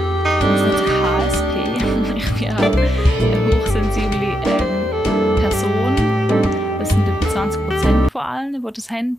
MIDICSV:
0, 0, Header, 1, 7, 480
1, 0, Start_track
1, 0, Tempo, 464396
1, 899, Time_signature, 4, 2, 24, 8
1, 8358, End_track
2, 0, Start_track
2, 0, Title_t, "Alto saxophone"
2, 0, Program_c, 0, 65
2, 0, Note_on_c, 0, 67, 97
2, 2353, Note_off_c, 0, 67, 0
2, 2714, Note_on_c, 0, 74, 91
2, 2772, Note_off_c, 0, 74, 0
2, 2865, Note_on_c, 0, 72, 86
2, 2959, Note_off_c, 0, 72, 0
2, 3081, Note_on_c, 0, 68, 77
2, 3195, Note_on_c, 0, 69, 94
2, 3210, Note_off_c, 0, 68, 0
2, 3829, Note_on_c, 0, 67, 97
2, 3844, Note_off_c, 0, 69, 0
2, 4625, Note_on_c, 0, 74, 85
2, 4641, Note_off_c, 0, 67, 0
2, 4753, Note_off_c, 0, 74, 0
2, 4760, Note_on_c, 0, 72, 83
2, 5089, Note_on_c, 0, 69, 94
2, 5104, Note_off_c, 0, 72, 0
2, 5721, Note_on_c, 0, 67, 96
2, 5737, Note_off_c, 0, 69, 0
2, 6535, Note_on_c, 0, 69, 80
2, 6551, Note_off_c, 0, 67, 0
2, 6679, Note_on_c, 0, 67, 90
2, 6694, Note_off_c, 0, 69, 0
2, 6999, Note_off_c, 0, 67, 0
2, 7018, Note_on_c, 0, 63, 75
2, 7164, Note_on_c, 0, 67, 82
2, 7179, Note_off_c, 0, 63, 0
2, 7481, Note_off_c, 0, 67, 0
2, 7495, Note_on_c, 0, 69, 82
2, 7930, Note_off_c, 0, 69, 0
2, 7966, Note_on_c, 0, 67, 92
2, 8358, Note_off_c, 0, 67, 0
2, 8358, End_track
3, 0, Start_track
3, 0, Title_t, "Grand piano"
3, 0, Program_c, 1, 0
3, 440, Note_on_c, 1, 55, 65
3, 440, Note_on_c, 1, 60, 58
3, 441, Note_on_c, 1, 62, 65
3, 448, Note_on_c, 1, 69, 71
3, 449, Note_on_c, 1, 63, 61
3, 726, Note_off_c, 1, 55, 0
3, 726, Note_off_c, 1, 60, 0
3, 727, Note_off_c, 1, 62, 0
3, 730, Note_off_c, 1, 63, 0
3, 730, Note_off_c, 1, 69, 0
3, 1877, Note_on_c, 1, 55, 54
3, 1878, Note_on_c, 1, 60, 50
3, 1885, Note_on_c, 1, 63, 52
3, 1886, Note_on_c, 1, 62, 51
3, 1890, Note_on_c, 1, 69, 63
3, 2164, Note_off_c, 1, 55, 0
3, 2165, Note_off_c, 1, 60, 0
3, 2169, Note_off_c, 1, 63, 0
3, 2170, Note_off_c, 1, 62, 0
3, 2171, Note_off_c, 1, 69, 0
3, 2670, Note_on_c, 1, 55, 76
3, 2671, Note_on_c, 1, 58, 67
3, 2677, Note_on_c, 1, 62, 63
3, 2681, Note_on_c, 1, 64, 69
3, 2692, Note_on_c, 1, 69, 89
3, 2806, Note_off_c, 1, 55, 0
3, 2806, Note_off_c, 1, 58, 0
3, 2809, Note_off_c, 1, 62, 0
3, 2811, Note_off_c, 1, 64, 0
3, 2817, Note_off_c, 1, 69, 0
3, 3306, Note_on_c, 1, 55, 57
3, 3308, Note_on_c, 1, 62, 55
3, 3309, Note_on_c, 1, 58, 53
3, 3318, Note_on_c, 1, 64, 58
3, 3324, Note_on_c, 1, 69, 68
3, 3599, Note_off_c, 1, 55, 0
3, 3601, Note_off_c, 1, 58, 0
3, 3601, Note_off_c, 1, 62, 0
3, 3605, Note_off_c, 1, 64, 0
3, 3609, Note_off_c, 1, 69, 0
3, 4588, Note_on_c, 1, 55, 67
3, 4596, Note_on_c, 1, 58, 67
3, 4599, Note_on_c, 1, 62, 66
3, 4610, Note_on_c, 1, 64, 64
3, 4612, Note_on_c, 1, 67, 81
3, 4725, Note_off_c, 1, 55, 0
3, 4729, Note_off_c, 1, 58, 0
3, 4730, Note_off_c, 1, 62, 0
3, 4736, Note_off_c, 1, 64, 0
3, 4737, Note_off_c, 1, 67, 0
3, 5221, Note_on_c, 1, 58, 59
3, 5225, Note_on_c, 1, 62, 68
3, 5228, Note_on_c, 1, 55, 72
3, 5235, Note_on_c, 1, 64, 66
3, 5237, Note_on_c, 1, 69, 73
3, 5517, Note_off_c, 1, 58, 0
3, 5519, Note_off_c, 1, 62, 0
3, 5520, Note_off_c, 1, 55, 0
3, 5524, Note_off_c, 1, 64, 0
3, 5525, Note_off_c, 1, 69, 0
3, 6500, Note_on_c, 1, 55, 76
3, 6510, Note_on_c, 1, 60, 73
3, 6513, Note_on_c, 1, 63, 71
3, 6514, Note_on_c, 1, 62, 76
3, 6521, Note_on_c, 1, 69, 80
3, 6641, Note_off_c, 1, 55, 0
3, 6646, Note_off_c, 1, 60, 0
3, 6647, Note_off_c, 1, 63, 0
3, 6648, Note_off_c, 1, 62, 0
3, 6651, Note_off_c, 1, 69, 0
3, 8096, Note_on_c, 1, 55, 72
3, 8096, Note_on_c, 1, 60, 68
3, 8101, Note_on_c, 1, 62, 68
3, 8105, Note_on_c, 1, 63, 68
3, 8108, Note_on_c, 1, 69, 83
3, 8358, Note_off_c, 1, 55, 0
3, 8358, Note_off_c, 1, 60, 0
3, 8358, Note_off_c, 1, 62, 0
3, 8358, Note_off_c, 1, 63, 0
3, 8358, Note_off_c, 1, 69, 0
3, 8358, End_track
4, 0, Start_track
4, 0, Title_t, "Tenor saxophone"
4, 0, Program_c, 2, 66
4, 259, Note_on_c, 2, 63, 101
4, 424, Note_on_c, 2, 62, 109
4, 440, Note_off_c, 2, 63, 0
4, 751, Note_off_c, 2, 62, 0
4, 755, Note_on_c, 2, 62, 99
4, 896, Note_on_c, 2, 63, 103
4, 912, Note_off_c, 2, 62, 0
4, 1229, Note_on_c, 2, 62, 88
4, 1244, Note_off_c, 2, 63, 0
4, 2189, Note_off_c, 2, 62, 0
4, 8358, End_track
5, 0, Start_track
5, 0, Title_t, "Upright bass"
5, 0, Program_c, 3, 32
5, 0, Note_on_c, 3, 41, 75
5, 397, Note_off_c, 3, 41, 0
5, 416, Note_on_c, 3, 43, 90
5, 724, Note_off_c, 3, 43, 0
5, 898, Note_on_c, 3, 36, 78
5, 1365, Note_off_c, 3, 36, 0
5, 1382, Note_on_c, 3, 38, 82
5, 1847, Note_off_c, 3, 38, 0
5, 1858, Note_on_c, 3, 31, 64
5, 2325, Note_off_c, 3, 31, 0
5, 2345, Note_on_c, 3, 33, 83
5, 2808, Note_off_c, 3, 33, 0
5, 2818, Note_on_c, 3, 36, 74
5, 3285, Note_off_c, 3, 36, 0
5, 3299, Note_on_c, 3, 34, 85
5, 3606, Note_off_c, 3, 34, 0
5, 3782, Note_on_c, 3, 31, 68
5, 4247, Note_off_c, 3, 31, 0
5, 4259, Note_on_c, 3, 36, 79
5, 4566, Note_off_c, 3, 36, 0
5, 4747, Note_on_c, 3, 40, 80
5, 5210, Note_off_c, 3, 40, 0
5, 5226, Note_on_c, 3, 41, 86
5, 5689, Note_off_c, 3, 41, 0
5, 5695, Note_on_c, 3, 43, 80
5, 6163, Note_off_c, 3, 43, 0
5, 6175, Note_on_c, 3, 45, 91
5, 6643, Note_off_c, 3, 45, 0
5, 6651, Note_on_c, 3, 41, 77
5, 7121, Note_off_c, 3, 41, 0
5, 7137, Note_on_c, 3, 43, 94
5, 7296, Note_off_c, 3, 43, 0
5, 7296, Note_on_c, 3, 41, 49
5, 7441, Note_off_c, 3, 41, 0
5, 7448, Note_on_c, 3, 39, 68
5, 7602, Note_off_c, 3, 39, 0
5, 7609, Note_on_c, 3, 39, 69
5, 8080, Note_off_c, 3, 39, 0
5, 8093, Note_on_c, 3, 36, 91
5, 8358, Note_off_c, 3, 36, 0
5, 8358, End_track
6, 0, Start_track
6, 0, Title_t, "Muted upright bass strokes"
6, 747, Note_on_c, 9, 29, 38
6, 850, Note_off_c, 9, 29, 0
6, 3635, Note_on_c, 9, 29, 39
6, 3739, Note_off_c, 9, 29, 0
6, 4594, Note_on_c, 9, 29, 43
6, 4697, Note_off_c, 9, 29, 0
6, 8358, End_track
7, 0, Start_track
7, 0, Title_t, "Drums"
7, 420, Note_on_c, 9, 44, 61
7, 420, Note_on_c, 9, 51, 63
7, 423, Note_on_c, 9, 36, 26
7, 524, Note_off_c, 9, 44, 0
7, 524, Note_off_c, 9, 51, 0
7, 527, Note_off_c, 9, 36, 0
7, 745, Note_on_c, 9, 51, 51
7, 848, Note_off_c, 9, 51, 0
7, 899, Note_on_c, 9, 51, 60
7, 903, Note_on_c, 9, 36, 23
7, 1002, Note_off_c, 9, 51, 0
7, 1007, Note_off_c, 9, 36, 0
7, 1066, Note_on_c, 9, 38, 30
7, 1169, Note_off_c, 9, 38, 0
7, 1227, Note_on_c, 9, 38, 43
7, 1331, Note_off_c, 9, 38, 0
7, 1379, Note_on_c, 9, 44, 57
7, 1379, Note_on_c, 9, 51, 72
7, 1383, Note_on_c, 9, 36, 25
7, 1482, Note_off_c, 9, 44, 0
7, 1482, Note_off_c, 9, 51, 0
7, 1487, Note_off_c, 9, 36, 0
7, 1709, Note_on_c, 9, 51, 43
7, 1813, Note_off_c, 9, 51, 0
7, 1856, Note_on_c, 9, 51, 64
7, 1864, Note_on_c, 9, 36, 21
7, 1959, Note_off_c, 9, 51, 0
7, 1967, Note_off_c, 9, 36, 0
7, 2340, Note_on_c, 9, 44, 51
7, 2340, Note_on_c, 9, 51, 67
7, 2345, Note_on_c, 9, 36, 27
7, 2444, Note_off_c, 9, 44, 0
7, 2444, Note_off_c, 9, 51, 0
7, 2449, Note_off_c, 9, 36, 0
7, 2665, Note_on_c, 9, 51, 50
7, 2670, Note_on_c, 9, 38, 48
7, 2769, Note_off_c, 9, 51, 0
7, 2774, Note_off_c, 9, 38, 0
7, 2819, Note_on_c, 9, 51, 54
7, 2826, Note_on_c, 9, 36, 24
7, 2923, Note_off_c, 9, 51, 0
7, 2929, Note_off_c, 9, 36, 0
7, 3155, Note_on_c, 9, 49, 80
7, 3157, Note_on_c, 9, 36, 85
7, 3258, Note_off_c, 9, 49, 0
7, 3260, Note_off_c, 9, 36, 0
7, 3303, Note_on_c, 9, 44, 53
7, 3406, Note_off_c, 9, 44, 0
7, 3635, Note_on_c, 9, 51, 49
7, 3638, Note_on_c, 9, 36, 67
7, 3738, Note_off_c, 9, 51, 0
7, 3741, Note_off_c, 9, 36, 0
7, 3782, Note_on_c, 9, 51, 65
7, 3788, Note_on_c, 9, 36, 25
7, 3885, Note_off_c, 9, 51, 0
7, 3892, Note_off_c, 9, 36, 0
7, 3946, Note_on_c, 9, 38, 26
7, 4050, Note_off_c, 9, 38, 0
7, 4108, Note_on_c, 9, 38, 44
7, 4212, Note_off_c, 9, 38, 0
7, 4259, Note_on_c, 9, 44, 56
7, 4259, Note_on_c, 9, 51, 67
7, 4266, Note_on_c, 9, 36, 26
7, 4362, Note_off_c, 9, 44, 0
7, 4362, Note_off_c, 9, 51, 0
7, 4370, Note_off_c, 9, 36, 0
7, 4598, Note_on_c, 9, 51, 49
7, 4603, Note_on_c, 9, 38, 59
7, 4701, Note_off_c, 9, 51, 0
7, 4706, Note_off_c, 9, 38, 0
7, 4740, Note_on_c, 9, 51, 57
7, 4748, Note_on_c, 9, 36, 25
7, 4844, Note_off_c, 9, 51, 0
7, 4852, Note_off_c, 9, 36, 0
7, 5216, Note_on_c, 9, 44, 57
7, 5216, Note_on_c, 9, 51, 68
7, 5222, Note_on_c, 9, 38, 36
7, 5224, Note_on_c, 9, 36, 18
7, 5320, Note_off_c, 9, 44, 0
7, 5320, Note_off_c, 9, 51, 0
7, 5325, Note_off_c, 9, 38, 0
7, 5327, Note_off_c, 9, 36, 0
7, 5549, Note_on_c, 9, 51, 45
7, 5552, Note_on_c, 9, 36, 55
7, 5653, Note_off_c, 9, 51, 0
7, 5655, Note_off_c, 9, 36, 0
7, 5695, Note_on_c, 9, 51, 73
7, 5700, Note_on_c, 9, 36, 22
7, 5798, Note_off_c, 9, 51, 0
7, 5803, Note_off_c, 9, 36, 0
7, 6172, Note_on_c, 9, 44, 64
7, 6172, Note_on_c, 9, 51, 76
7, 6178, Note_on_c, 9, 36, 21
7, 6275, Note_off_c, 9, 44, 0
7, 6275, Note_off_c, 9, 51, 0
7, 6281, Note_off_c, 9, 36, 0
7, 6502, Note_on_c, 9, 51, 50
7, 6606, Note_off_c, 9, 51, 0
7, 6649, Note_on_c, 9, 51, 63
7, 6657, Note_on_c, 9, 36, 19
7, 6752, Note_off_c, 9, 51, 0
7, 6760, Note_off_c, 9, 36, 0
7, 7127, Note_on_c, 9, 44, 60
7, 7127, Note_on_c, 9, 51, 81
7, 7137, Note_on_c, 9, 36, 24
7, 7230, Note_off_c, 9, 44, 0
7, 7230, Note_off_c, 9, 51, 0
7, 7240, Note_off_c, 9, 36, 0
7, 7459, Note_on_c, 9, 51, 70
7, 7464, Note_on_c, 9, 38, 52
7, 7562, Note_off_c, 9, 51, 0
7, 7568, Note_off_c, 9, 38, 0
7, 7617, Note_on_c, 9, 36, 22
7, 7720, Note_off_c, 9, 36, 0
7, 8087, Note_on_c, 9, 44, 66
7, 8087, Note_on_c, 9, 51, 71
7, 8097, Note_on_c, 9, 36, 25
7, 8190, Note_off_c, 9, 44, 0
7, 8190, Note_off_c, 9, 51, 0
7, 8200, Note_off_c, 9, 36, 0
7, 8358, End_track
0, 0, End_of_file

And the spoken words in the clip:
das nennt sich HSP, ich bin auch eine hochsensible ähm, Person. Das sind etwa 20 Prozent von allen, die das haben.